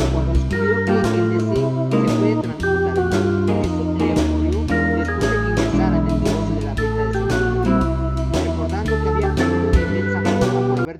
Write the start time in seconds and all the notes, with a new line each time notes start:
Already playing: E4
0.00 C2
0.34 kick, ride
0.50 G2 A#4, kick, ride
0.87 G3 A#3 F4 G4 A4, ride
1.03 A2 F4, kick, snare, hi-hat pedal, ride
1.39 E4, ride
1.55 C3, kick, ride
1.91 G#3 A#3 D#4 E4, ride
2.07 A#2, kick, snare, hi-hat pedal, ride
2.43 A#2, ride
2.59 F2 G4, kick, ride
2.95 F#4, ride
3.11 G2 F4, kick, snare, hi-hat pedal, ride
3.47 F3 A#3 D#4 G#4, ride
3.63 F2, kick, ride
3.99 F3 A#3 D#4 G#4, ride
4.16 D#2, kick, snare, hi-hat pedal, ride
4.52 ride
4.68 E2 E3 G#3 D4 F4 A#4, kick, ride
5.05 G#4, ride
5.20 A1 G#4, kick, snare, hi-hat pedal, ride
5.57 E4, snare, ride
5.72 B1 E3 G#3 D4
6.09 ride
6.25 G#1, kick, snare, hi-hat pedal, ride
6.61 ride
6.76 A1 A4, kick, ride
7.13 G4, ride
7.29 A#1 F#4, kick, snare, hi-hat pedal, ride
7.65 G3 C4 E4, ride
7.81 C2, kick, ride
8.17 ride
8.33 E2, kick, snare, hi-hat pedal, ride
8.69 ride
8.85 D2 A4, kick, ride
9.21 G4, ride
9.37 F2 D3 F3 C4 E4 A4, kick, snare, hi-hat pedal, ride
9.73 B4, kick, ride
9.89 G2
10.25 G3 B3 F4 A4, snare, ride
10.41 B2 G4, kick, snare, hi-hat pedal, ride
10.76 F4, ride